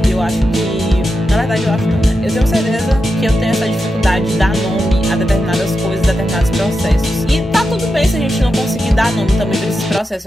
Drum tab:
HH |x-x-x-x-x-x-----|x-x-x-x-x-x-x-x-|x-x-x-x-x-x-x-x-|x-x-x-x-x-x-x-x-|
SD |----o-------o---|----o-------o-o-|----o-------o---|----o-------o---|
T1 |-------------o--|----------------|----------------|----------------|
T2 |--------------o-|----------------|----------------|----------------|
FT |---------------o|----------------|----------------|----------------|
BD |o--o---o--o-----|o--o---o--o-----|o--o---o--o-----|o--o---o--o-----|

HH |x-x-x-x-x-x-x---|
SD |----o-------o-oo|
T1 |----------------|
T2 |----------------|
FT |----------------|
BD |o--o---o--o-----|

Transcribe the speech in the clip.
E eu acho que. Na verdade, eu acho não, né? Eu tenho certeza que eu tenho essa dificuldade de dar nome a determinadas coisas, determinados processos. E tá tudo bem se a gente não conseguir dar nome também para esses processos.